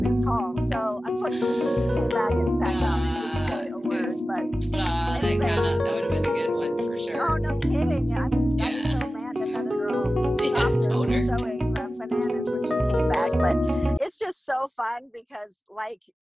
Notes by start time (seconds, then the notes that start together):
0.03 G#1 A#3 B3 F#4, shaker
0.22 shaker
0.40 muted clean electric guitar stroke
0.56 A#1 D#4, shaker
0.72 C#4, finger snap, shaker
0.90 shaker
1.07 F#4, muted clean electric guitar stroke, shaker
1.25 B3, shaker
1.40 A#3 B3 F#4 A#4, shaker
1.58 D#4 C5, shaker
1.66 C#5
1.77 B1, muted clean electric guitar stroke
1.89 B4
1.95 D#4, shaker
2.11 A#4, finger snap, shaker
2.29 D#2 B3, shaker
2.36 F4
2.46 C#2 A#3 B3 D#4 F4, muted clean electric guitar stroke
2.63 C#4, shaker
2.79 C#2 C#4, shaker
2.97 shaker
3.16 muted clean electric guitar stroke
3.33 F#1 D#4, shaker
3.48 finger snap, shaker
3.52 C#4
3.66 shaker
3.83 A#3 B3 D#4 F4, muted clean electric guitar stroke, shaker
4.01 B3, shaker
4.17 shaker
4.35 D#4, shaker
4.53 G#1, muted clean electric guitar stroke
4.71 D#4, shaker
4.86 A#1, finger snap, shaker
5.05 B3, shaker
5.22 F#1 G#3 A#3 F4 G#4, muted clean electric guitar stroke
5.40 C#4, shaker
5.56 F#4 A#4, shaker
5.74 shaker
5.80 C#5
5.93 muted clean electric guitar stroke
6.03 B4
6.09 F#1 D#4, shaker
6.24 C#4 A#4, finger snap, shaker
6.43 shaker
6.48 F4
6.60 muted clean electric guitar stroke, shaker
6.78 A#3, shaker
6.93 shaker
7.11 C#4, shaker
7.28 G#1, muted clean electric guitar stroke
7.47 C#4, shaker
7.62 C2 B3 D4 E4, finger snap, shaker
7.81 E2 B3, shaker
7.97 A#1, muted clean electric guitar stroke
8.16 C4, shaker
8.32 B1 A#3 B3 C#4 D#4, shaker
8.50 shaker
8.66 muted clean electric guitar stroke, shaker
8.85 B1 D#4, shaker
9.01 C#4, finger snap, shaker
9.19 shaker
9.36 F#4, muted clean electric guitar stroke, shaker
9.54 B3, shaker
9.70 G#4, shaker
9.87 B3, shaker
9.93 B4
10.04 A#1, muted clean electric guitar stroke
10.16 F#4
10.23 C#4, shaker
10.39 G#4, finger snap, muted fingered electric bass stroke, shaker
10.57 B1 C#4, shaker
10.62 A#4
10.73 B2, muted clean electric guitar stroke, shaker
10.91 B3, shaker
11.07 G#1 A#3 B3 F#4, shaker
11.25 shaker
11.43 muted clean electric guitar stroke
11.61 A#1 D#4, shaker
11.76 C#4, finger snap, shaker
11.94 shaker
12.11 A#3 B3 F#4 G#4, muted clean electric guitar stroke, shaker
12.30 B3, shaker
12.45 B4, shaker
12.63 D#4, shaker
12.71 D#5
12.80 B1, muted clean electric guitar stroke
12.94 A#4
12.98 D#4, shaker
13.14 C#5, finger snap, shaker
13.33 D#2 B3, shaker
13.40 D#5
13.48 C#2 A#3 B3 D#4 F4, muted clean electric guitar stroke
13.67 C#4, shaker
13.82 C#2 C#4, shaker